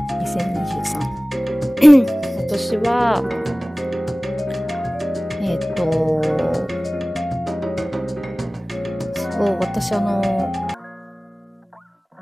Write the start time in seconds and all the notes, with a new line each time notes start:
Already playing: C#2
0.09 G#3 C4 D#4 F4 F5, high conga, high timbale, maracas
0.24 G#3 C4 D#4 F4, high conga
0.39 high conga, high timbale, claves, maracas
0.55 G#1 G#3 C4 D#4 F4 G5, high conga, maracas
0.70 G#5, high conga, high timbale, maracas
0.78 G#3 C4 D#4 F4
0.85 high conga, high timbale, claves
1.00 C2 A#5, high conga, high timbale, maracas
1.16 high conga, maracas
1.31 A#3 C#4 E4 G4 C5, high conga, high timbale, claves, maracas
1.47 A#3 C#4 E4 G4, high conga, high timbale
1.62 high conga, maracas
1.77 G2 A#3 C#4 E4 G4 C#5, high conga, high timbale, claves, maracas
1.93 high conga, maracas
2.00 A#3 C#4 E4 G4
2.07 E5, high conga, high timbale, maracas
2.22 F2 C#5, high conga, high timbale, low timbale, claves, maracas
2.38 C5, high conga, maracas
2.54 G#3 C4 D#4 G4, high conga, high timbale, maracas
2.69 G#3 C4 D#4 G4 G#4, high conga
2.84 high conga, high timbale, claves, maracas
2.99 C2 G#3 C4 D#4 G4 A#4, high conga, maracas
3.15 high conga, high timbale, maracas
3.23 A#3 C#4 E4 G4
3.30 E2, high conga, high timbale, claves
3.45 F2, high conga, low timbale, maracas
3.61 high conga, low timbale, maracas
3.77 G#3 C4 D#4 G4 C5, high conga, high timbale, claves, maracas
3.92 G#3 C4 D#4 G4, high conga, high timbale
4.08 high conga, maracas
4.22 C2 G#3 C4 D#4 G4 C#5, high conga, high timbale, claves, maracas
4.38 D#5, high conga, maracas
4.47 G#3 C4 D#4 G4
4.54 high conga, high timbale, maracas
4.68 F2 F5, high conga, high timbale, claves, maracas
4.84 high conga, maracas
4.94 D5
4.99 G#3 C4 D#4 G4 D#5, high timbale, maracas
5.15 G#3 C4 D#4 G4, high conga, maracas
5.30 high conga, high timbale, claves, maracas
5.46 C2 G#3 C4 D#4 G4 C#5, high conga, maracas
5.61 D#5, high conga, high timbale, maracas
5.69 G#3 C4 D#4 G4
5.76 C2, high conga, high timbale, claves, maracas
5.92 A#1 A#4, high conga, high timbale, maracas
6.08 high conga, maracas
6.22 G#3 C4 C#4 F4 C5, high conga, high timbale, claves, maracas
6.38 G#3 C4 C#4 D#4, high conga, high timbale
6.54 high conga, maracas
6.68 F2 G#3 C4 C#4 F4 C#5, high conga, high timbale, claves, maracas
6.84 D#5, high conga, maracas
6.92 G#3 C4 C#4 F4
7.01 high conga, high timbale
7.15 F2 F5, high conga, high timbale, claves, maracas
7.31 high conga, maracas
7.46 G#3 C4 D#4 G4 D#5, high timbale, maracas
7.62 G#3 C4 D#4 G4 C#5, high conga, high timbale
7.77 C5, high conga, high timbale, claves, maracas
7.92 C2 G#3 C4 D#4 G4, high conga, high timbale, maracas
8.08 high conga, maracas
8.16 G#3 C4 D#4 G4
8.23 C2, high conga, low timbale, claves
8.38 A#1, high conga, low timbale, maracas
8.54 high conga, low timbale, maracas
8.69 G#3 C4 C#4 F4 C#5, high conga, high timbale, claves, maracas
8.85 G#3 C4 C#4 F4, high conga, high timbale
9.01 C#5, high conga, maracas
9.16 F2 G#3 C4 C#4 F4 D#5, high conga, high timbale, claves, maracas
9.31 F5, high conga, maracas
9.38 G#3 C4 C#4 F4
9.46 high conga, high timbale
9.61 A#1 G5, high conga, high timbale, claves, maracas
9.77 high conga, maracas
9.91 G#3 C4 C#4 F4 F5, high conga, high timbale, maracas
10.08 G#3 C4 C#4 F4, high conga
10.23 F5, high conga, high timbale, claves, maracas
10.38 F2 G#3 C4 C#4 F4 G5, high conga, maracas
10.54 G#5, high conga, high timbale, maracas
10.62 G#3 C4 C#4 G#4
10.69 high conga, high timbale, claves, maracas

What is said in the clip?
?2023。今年 は、えっ、と、そう、私あの、